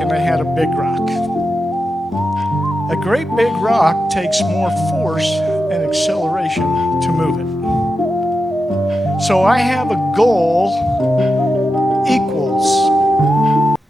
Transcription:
Already playing: F2
0.04 F5
0.26 C3
0.44 F5
0.61 F3 G5
0.99 A3
1.16 F5
1.28 G5
1.35 F3 F5
1.72 G5
2.12 G2 A#5
2.51 D3
2.63 C6
2.71 A#5
2.80 A5
2.91 G3 A#5
3.29 A#3 A5
3.36 A#5
3.44 A5
3.68 G3 G5
4.23 D#5
4.39 G2 F5
4.48 D#5
4.55 F5
4.76 D#3
4.96 D#5
5.12 D#4 D#5
5.47 G4
5.67 D5
5.84 D#4 D#5
6.22 G5
6.56 F2 A5
6.92 C3
7.28 F3
7.62 A3 G5
7.98 F3 F5
8.05 D#5
8.10 F5
8.51 D#5
8.69 G2 D5
9.04 D3 F5
9.14 G5
9.20 F5
9.43 A#3 G5
9.76 A5
9.83 D4 G5
10.21 A#3 F5
10.99 C3 D#5
11.18 G3
11.37 D#4 F5
11.47 D#5
11.55 G4 D5
11.64 D#5
11.73 D#4 G5
11.91 G4
12.09 G3
12.28 C5
12.46 D#4
12.50 G5
12.65 G4
12.83 D#4
13.01 G4
13.19 D3 A5
13.37 A3
13.56 F4

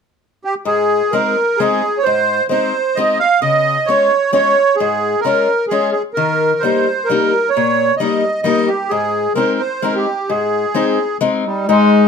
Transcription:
0.45 G4
0.65 G#2 G#4
1.12 G#3 C4 D#4 A#4
1.57 G#3 C4 G#4
1.61 D#4
1.98 C#5
2.03 G#2 C5
2.49 G#3 C4 D#4 C5
2.95 G#3 C4 D#4 D#5
3.19 F5
3.41 C#3 D#5
3.86 G#3 C#4 F4 C#5
4.33 G#3 C#4 F4 C#5
4.76 G#4
4.80 G#2
5.21 G#3 A#4
5.25 C#4 F4
5.68 G#3 G#4
5.72 C#4 F4
5.92 G#4
6.13 D#3 A#4
6.59 G3 C5
6.64 A#3 D#4
7.04 A#4
7.09 G3 A#3 D#4
7.50 C#5
7.57 A#2
7.97 G3 D#5
8.01 A#3 D#4
8.42 G3 A#3 D#4 D#5
8.67 G4
8.89 G#2 G#4
9.35 G#3 C4 D#4 A#4
9.60 C5
9.82 G#3 C4 D#4 A#4
9.95 G4
10.28 G#2 G#4
10.74 G#3 C4 D#4
11.21 G#3 C4 D#4
11.46 G3 D#4
11.67 G#2 G#3 D#4

